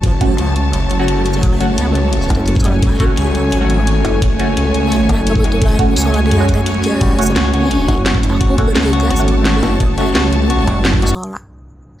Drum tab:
HH |x-x-x-x-x-x-x-x-|x-x-x-x-x-x-x-x-|x-x-x-x-x-x-x-x-|x-x-x-x-x-x-x-x-|
SD |----------------|----------------|----------------|----------------|
BD |o-o-------------|o---------o--o--|o-o-------------|o---------o--o--|

HH |x-x-x-x-x-x-x-x-|x-x-x-x-x-x-x-x-|x-x-x-x-x-x-x-x-|x-x-x-x-x-x-x-x-|
SD |----------------|----o-------o---|----o-------o-o-|----o-------o---|
BD |o-o-------o-----|o---------o--o--|o-o-------------|o---------o--o--|